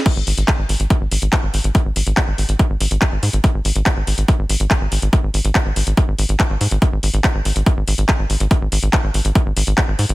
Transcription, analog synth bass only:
\new Staff \with { instrumentName = "Analog synth bass" } { \clef bass \time 4/4 \tempo 4 = 142 r16 gis,,16 gis,,16 gis,,16 r16 gis,,16 gis,,16 gis,,16 r16 gis,,16 gis,,16 gis,,16 r16 gis,,16 gis,,16 gis,,16 | r16 gis,,16 gis,,16 gis,,16 r16 gis,,16 gis,,16 gis,,16 r16 gis,,16 gis,,16 gis,,16 r16 gis,,16 gis,16 gis,,16 | r16 gis,,16 gis,,16 gis,,16 r16 gis,,16 gis,,16 gis,,16 r16 gis,,16 gis,,16 gis,,16 r16 gis,,16 gis,,16 gis,,16 | r16 gis,,16 gis,,16 gis,,16 r16 gis,,16 gis,,16 gis,,16 r16 gis,,16 gis,,16 gis,,16 r16 gis,,16 gis,16 gis,,16 |
r16 gis,,16 gis,,16 gis,,16 r16 gis,,16 gis,,16 gis,,16 r16 gis,,16 gis,,16 gis,,16 r16 gis,,16 gis,,16 gis,,16 | r16 gis,,16 gis,,16 gis,,16 r16 gis,,16 gis,,16 gis,,16 r16 gis,,16 gis,,16 gis,,16 r16 gis,,16 gis,16 gis,,16 | }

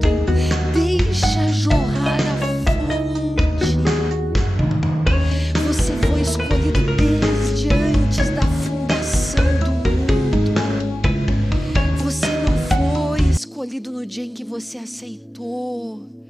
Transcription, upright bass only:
\new Staff \with { instrumentName = "Upright bass" } { \clef bass \time 7/8 \key dis \phrygian \tempo 4 = 125 dis,8 dis,4. fis,8 gis,4 | cis,2 cis,4. | dis,8 dis,4. fis,8 dis4 | dis,4. dis16 r16 dis,4 dis,8 |
cis,8 gis,,4. cis,8 gis,,8 cis,8 | dis,4. dis16 r16 dis,4 dis,8 | cis,8 gis,,4. cis,8 gis,,8 cis,8 | dis,4. dis16 r16 dis,4 dis,8 | }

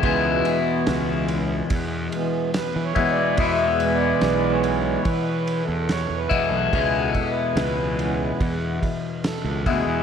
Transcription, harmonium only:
<<
  \new Staff \with { instrumentName = "Harmonium" } { \time 4/4 \key e \major \tempo 4 = 72 \tuplet 3/2 { gis'8 fis'4~ } fis'8 r4. \tuplet 3/2 { b'8 cis''8 d''8 } | \tuplet 3/2 { e''4 d''8~ d''8 cis''4 b'4 a'8 cis''8 b'8 a'8 } | \tuplet 3/2 { gis'8 a'8 b'8~ } b'4 r4 a'8 gis'8 | }
  \new Staff \with { instrumentName = "Harmonium" } { \clef bass \time 4/4 \key e \major <e gis b>8 r2 <e gis b>8 r4 | r8 <e gis b>4. r2 | r4. <e gis b>8 r2 | }
>>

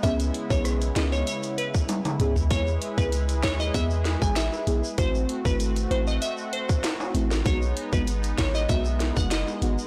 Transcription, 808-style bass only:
\new Staff \with { instrumentName = "808-style bass" } { \clef bass \time 4/4 \key e \major \tempo 4 = 97 cis,8 r16 b,,8. cis,8 r4. cis,8 | e,8 r16 cis,8. dis,8 e,8. a,,8 r16 b,,16 r16 | a,,8 r16 gis,,8. a,,8 r4. a,,8 | b,,8 r16 gis,,8. a,,8 b,,8. fis,,8 r16 gis,,16 r16 | }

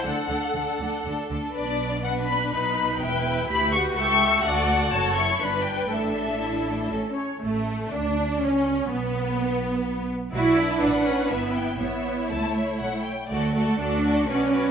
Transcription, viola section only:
\new Staff \with { instrumentName = "Viola section" } { \time 3/4 \key d \mixolydian \tempo 4 = 123 a'2~ a'8 r8 | \key d \major r4 b'2 | b'4 g'4 e''4 | d''4 cis''4 b'4 |
a'4 e'4 a'8 cis''8 | a4 d'4 cis'4 | b2~ b8 r8 | e'4 d'8 cis'8 b4 |
b4 a4. r8 | a4 d'4 cis'4 | }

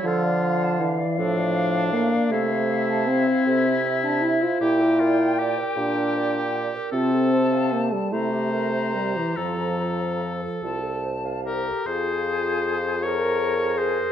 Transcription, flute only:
\new Staff \with { instrumentName = "Flute" } { \time 6/8 \key f \major \tempo 4. = 52 f''2.~ | f''4. e''4. | g''2~ g''8 r8 | a''4. bes''4.~ |
bes''4. a''4 g'8 | \key f \minor aes'4. bes'4 aes'8 | }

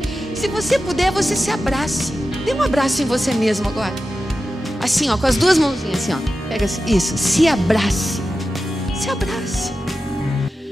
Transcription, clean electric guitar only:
\new Staff \with { instrumentName = "Clean electric guitar" } { \time 4/4 \key ees \dorian \tempo 4 = 92 <ees, bes, ees ges bes ees'>2.~ <ees, bes, ees ges bes ees'>8 <aes, ees aes c' ees'>8~ | <aes, ees aes c' ees'>2.~ <aes, ees aes c' ees'>8 r8 | ees,4 bes8 ees'8 ges8 ees'8 bes8 ges,8 | ges,4 des'8 ges'8 bes8 ges'8 des'8 des8 | }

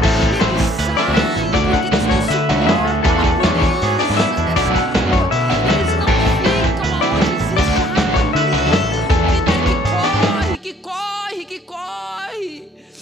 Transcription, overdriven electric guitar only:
\new Staff \with { instrumentName = "Overdriven electric guitar" } { \time 4/4 \key d \lydian \tempo 4 = 159 <e a c' e'>8 r8 <e a c' e'>8 r4 <e a c' e'>8 r4 | <d a d' fis'>8 r8 <d a d' fis'>8 r4 <d a d' fis'>8 r4 | <e b d' gis'>8 r8 <e b d' gis'>8 r4 <e b d' gis'>8 r4 | <fis b d' fis'>8 r8 <fis b d' fis'>8 r4 <fis b d' fis'>8 r4 |
<e a c' e'>8 r8 <e a c' e'>8 r4 <e a c' e'>8 r4 | <d a d' fis'>8 r8 <d a d' fis'>8 r4 <d a d' fis'>8 r4 | <e b d' gis'>8 r8 <e b d' gis'>8 r4 <e b d' gis'>8 r4 | }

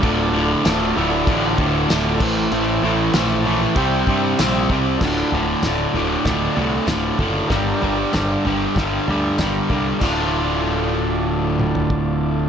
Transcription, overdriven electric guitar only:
\new Staff \with { instrumentName = "Overdriven electric guitar" } { \clef bass \time 4/4 \key d \minor \tempo 4 = 96 <d, a, d>8 <d, a, d>8 <d, a, d>8 <d, a, d>8 <d, a, d>8 <d, a, d>8 <d, a, d>8 <a, e a>8 | <a, e a>8 <a, e a>8 <a, e a>8 <a, e a>8 <c g c'>8 <c g c'>8 <c g c'>8 <c g c'>8 | <d, a, d>8 <d, a, d>8 <d, a, d>8 <d, a, d>8 <d, a, d>8 <d, a, d>8 <d, a, d>8 <d, a, d>8 | <g, d g>8 <g, d g>8 <g, d g>8 <g, d g>8 <g, d g>8 <g, d g>8 <g, d g>8 <g, d g>8 |
<d, a, d a f'>1 | }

